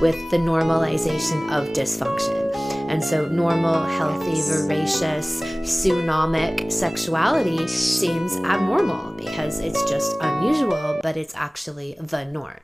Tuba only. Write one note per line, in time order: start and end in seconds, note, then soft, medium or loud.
0.00 0.28 E2 medium
0.61 1.29 B1 medium
1.32 2.47 A1 medium
2.53 3.21 C#2 medium
3.25 4.39 F#2 medium
4.45 4.90 G2 medium
4.93 5.16 F#2 medium
5.17 6.04 E2 medium
6.38 7.06 A1 loud
7.10 8.24 B1 medium
8.30 8.75 F#2 medium
8.78 9.00 B1 medium
9.02 10.16 A1 medium
10.22 10.64 B1 medium
10.94 11.01 F#1 medium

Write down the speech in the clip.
with the normalization of dysfunction. And so, normal, healthy, yes. voracious, tsunamic sexuality seems abnormal because it's just unusual, but it's actually the norm.